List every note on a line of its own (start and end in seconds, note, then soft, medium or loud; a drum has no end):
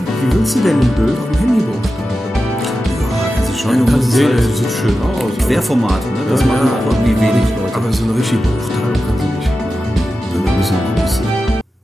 0.00 2.30 G3 medium
0.00 8.15 A4 medium
0.06 0.27 A2 medium
0.06 0.48 D3 medium
0.06 0.48 G3 medium
0.06 0.49 A3 medium
0.06 11.61 B3 medium
0.06 0.49 B3 medium
0.06 2.33 F#4 medium
0.06 0.49 F#4 loud
0.06 open hi-hat medium
0.06 tambourine soft
0.21 closed hi-hat soft
0.31 0.52 A2 loud
0.31 kick loud
0.31 closed hi-hat medium
0.31 tambourine medium
0.46 snare soft
0.46 closed hi-hat soft
0.56 1.27 D3 medium
0.56 1.27 G3 medium
0.56 1.27 A3 medium
0.56 1.28 B3 medium
0.56 0.65 C#4 medium
0.56 closed hi-hat medium
0.56 tambourine medium
0.64 1.31 D4 loud
0.71 0.81 A2 loud
0.71 closed hi-hat soft
0.82 1.02 B2 medium
0.82 kick loud
0.82 snare loud
0.82 tambourine medium
0.96 kick loud
0.96 closed hi-hat soft
1.07 1.28 D3 loud
1.07 open hi-hat medium
1.07 tambourine medium
1.22 closed hi-hat soft
1.33 1.44 A3 medium
1.33 kick loud
1.33 closed hi-hat medium
1.33 tambourine soft
1.48 1.57 A3 loud
1.48 closed hi-hat medium
1.59 closed hi-hat medium
1.73 1.82 A2 medium
1.73 closed hi-hat soft
1.83 1.98 E5 medium
1.83 kick loud
1.83 snare loud
1.83 tambourine loud
1.98 2.07 A2 medium
1.98 2.09 B4 medium
1.98 2.09 D5 medium
1.98 closed hi-hat medium
2.09 2.21 F#2 medium
2.09 2.24 G4 medium
2.09 2.24 B4 medium
2.09 open hi-hat medium
2.09 tambourine medium
2.24 2.32 G2 medium
2.24 2.49 F#4 medium
2.24 2.48 A4 medium
2.24 closed hi-hat soft
2.35 2.55 A2 loud
2.35 2.53 C3 medium
2.35 4.11 C3 medium
2.35 2.53 G3 medium
2.35 2.54 A3 medium
2.35 2.54 B3 medium
2.35 2.54 E4 loud
2.35 2.46 G4 loud
2.35 4.11 G4 medium
2.35 2.46 G5 loud
2.35 kick loud
2.35 closed hi-hat medium
2.35 tambourine medium
2.50 closed hi-hat soft
2.59 2.67 B2 medium
2.59 3.30 G3 medium
2.59 3.31 A3 medium
2.59 3.31 B3 medium
2.59 3.31 E4 loud
2.59 2.71 F#4 medium
2.59 2.71 F#5 medium
2.59 closed hi-hat medium
2.59 tambourine medium
2.66 3.33 C3 medium
2.74 2.83 A2 medium
2.74 closed hi-hat soft
2.84 3.06 G2 medium
2.84 2.96 E4 medium
2.84 2.96 E5 loud
2.84 kick loud
2.84 snare loud
2.84 tambourine medium
2.99 3.08 D4 medium
2.99 3.09 D5 medium
2.99 kick loud
2.99 closed hi-hat soft
3.10 3.31 A2 loud
3.10 3.58 E4 loud
3.10 3.58 E5 loud
3.10 open hi-hat medium
3.10 tambourine medium
3.26 closed hi-hat medium
3.36 3.57 A3 loud
3.36 kick loud
3.36 closed hi-hat medium
3.36 tambourine soft
3.51 closed hi-hat medium
3.62 closed hi-hat medium
3.62 tambourine soft
3.76 3.85 A2 loud
3.76 closed hi-hat soft
3.87 kick loud
3.87 snare loud
3.87 tambourine loud
4.01 closed hi-hat medium
4.12 4.32 A2 loud
4.12 4.54 D3 medium
4.12 4.54 G3 medium
4.12 6.39 G3 medium
4.12 4.55 A3 medium
4.12 4.55 B3 medium
4.12 4.55 F#4 loud
4.12 6.39 F#4 medium
4.12 open hi-hat medium
4.12 tambourine soft
4.27 closed hi-hat medium
4.38 4.58 A2 loud
4.38 kick loud
4.38 closed hi-hat medium
4.38 tambourine medium
4.53 closed hi-hat soft
4.63 5.33 D3 medium
4.63 5.33 G3 medium
4.63 5.34 A3 medium
4.63 5.34 B3 medium
4.63 5.34 F#4 loud
4.63 closed hi-hat medium
4.63 tambourine medium
4.78 4.86 A2 loud
4.78 closed hi-hat soft
4.88 5.09 B2 loud
4.88 kick loud
4.88 snare loud
4.88 tambourine loud
5.03 kick loud
5.03 closed hi-hat soft
5.13 5.34 D3 medium
5.13 open hi-hat medium
5.13 tambourine medium
5.28 closed hi-hat soft
5.40 5.51 A3 loud
5.40 kick loud
5.40 closed hi-hat medium
5.54 5.63 A2 medium
5.54 closed hi-hat medium
5.64 closed hi-hat medium
5.64 tambourine soft
5.79 5.88 A2 medium
5.79 closed hi-hat soft
5.89 6.05 G4 medium
5.89 6.05 B4 medium
5.89 kick loud
5.89 snare loud
5.89 tambourine loud
6.04 6.13 B2 loud
6.04 6.16 F#4 medium
6.04 6.15 A4 medium
6.04 closed hi-hat medium
6.15 6.27 A2 medium
6.15 6.30 D4 medium
6.15 6.30 F#4 medium
6.15 open hi-hat medium
6.15 tambourine medium
6.30 6.39 G2 medium
6.30 6.41 E4 medium
6.30 6.54 G4 medium
6.30 closed hi-hat soft
6.40 6.61 A2 loud
6.40 6.59 C3 medium
6.40 8.17 C3 medium
6.40 6.59 G3 medium
6.40 6.59 A3 medium
6.40 6.60 B3 medium
6.40 6.60 E4 medium
6.40 6.52 G4 loud
6.40 8.17 G4 medium
6.40 6.52 G5 loud
6.40 kick loud
6.40 closed hi-hat loud
6.40 tambourine medium
6.55 snare soft
6.55 closed hi-hat soft
6.65 7.36 C3 medium
6.65 7.37 G3 medium
6.65 7.37 A3 medium
6.65 7.37 B3 medium
6.65 6.74 D4 medium
6.65 6.77 F#4 medium
6.65 6.78 F#5 medium
6.65 closed hi-hat medium
6.65 tambourine medium
6.74 7.40 E4 loud
6.79 6.89 A2 medium
6.79 closed hi-hat soft
6.90 7.12 G2 loud
6.90 7.03 E4 medium
6.90 7.03 E5 loud
6.90 kick loud
6.90 snare loud
6.90 tambourine medium
7.04 7.14 D4 medium
7.04 7.14 D5 medium
7.04 kick loud
7.04 closed hi-hat soft
7.16 7.37 A2 loud
7.16 7.64 E4 loud
7.16 7.64 E5 loud
7.16 open hi-hat medium
7.16 tambourine medium
7.32 closed hi-hat medium
7.43 7.63 A3 loud
7.43 kick loud
7.43 closed hi-hat medium
7.57 closed hi-hat medium
7.68 closed hi-hat medium
7.68 tambourine soft
7.82 7.91 A2 loud
7.82 closed hi-hat medium
7.93 kick loud
7.93 snare loud
7.93 tambourine loud
8.08 closed hi-hat medium
8.19 8.39 A2 medium
8.19 8.61 D3 loud
8.19 8.61 G3 medium
8.19 10.46 G3 medium
8.19 8.61 A3 medium
8.19 8.61 B3 medium
8.19 8.27 E4 medium
8.19 10.46 F#4 medium
8.19 11.61 A4 medium
8.19 open hi-hat medium
8.19 tambourine medium
8.26 8.64 F#4 loud
8.34 closed hi-hat soft
8.44 8.64 A2 loud
8.44 kick loud
8.44 closed hi-hat medium
8.44 tambourine medium
8.59 snare soft
8.59 closed hi-hat medium
8.69 9.39 D3 medium
8.69 9.40 G3 medium
8.69 9.40 A3 medium
8.69 9.40 B3 medium
8.69 9.40 F#4 loud
8.69 closed hi-hat medium
8.69 tambourine medium
8.84 8.93 A2 medium
8.84 closed hi-hat soft
8.95 9.15 B2 loud
8.95 kick loud
8.95 snare loud
8.95 tambourine loud
9.08 kick medium
9.08 closed hi-hat soft
9.20 9.40 D3 loud
9.20 9.44 F#5 medium
9.20 open hi-hat medium
9.20 tambourine medium
9.35 closed hi-hat medium
9.46 9.56 A3 medium
9.46 9.93 E5 medium
9.46 kick loud
9.46 closed hi-hat medium
9.46 tambourine soft
9.60 9.69 A3 loud
9.60 closed hi-hat medium
9.70 closed hi-hat medium
9.70 tambourine soft
9.84 9.94 A2 loud
9.84 closed hi-hat medium
9.96 10.44 D5 medium
9.96 kick loud
9.96 snare loud
9.96 tambourine loud
10.10 10.19 A2 medium
10.10 closed hi-hat soft
10.21 10.33 F#2 medium
10.21 open hi-hat medium
10.21 tambourine medium
10.35 10.44 G2 loud
10.35 closed hi-hat soft
10.46 10.67 A2 loud
10.46 10.65 C3 medium
10.46 11.61 C3 medium
10.46 10.66 G3 medium
10.46 10.66 A3 medium
10.46 10.66 B3 medium
10.46 10.66 E4 loud
10.46 10.58 G4 loud
10.46 11.61 G4 medium
10.46 10.58 G5 loud
10.46 kick loud
10.46 closed hi-hat medium
10.46 tambourine medium
10.62 snare soft
10.62 closed hi-hat soft
10.71 11.43 C3 medium
10.71 11.43 G3 medium
10.71 11.43 A3 medium
10.71 11.43 B3 medium
10.71 11.43 E4 loud
10.71 10.83 F#4 medium
10.71 10.83 F#5 loud
10.71 closed hi-hat medium
10.71 tambourine medium
10.86 10.95 A2 loud
10.86 closed hi-hat soft
10.97 11.18 G2 medium
10.97 11.09 E4 medium
10.97 11.09 E5 loud
10.97 kick loud
10.97 snare loud
10.97 tambourine medium
11.11 11.20 F#4 medium
11.11 11.20 F#5 medium
11.11 kick loud
11.11 closed hi-hat soft
11.23 11.43 A2 loud
11.23 11.61 G4 loud
11.23 11.61 G5 loud
11.23 open hi-hat medium
11.23 tambourine medium
11.37 closed hi-hat medium
11.48 11.61 A3 loud
11.48 kick loud
11.48 closed hi-hat medium
11.48 tambourine soft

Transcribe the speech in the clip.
wie, willst du denn ein Bild auf dem Handy beurteilen? Ja, kannst du schon. Du du kannst sehen, halt sieht schön aus. Querformat, ne? Das Ja, machen ja, auch aber- irgendwie wenig aber, Leute. Aber so eine richtige Beurteilung kannst du nicht machen. Bilder müssen groß sehen.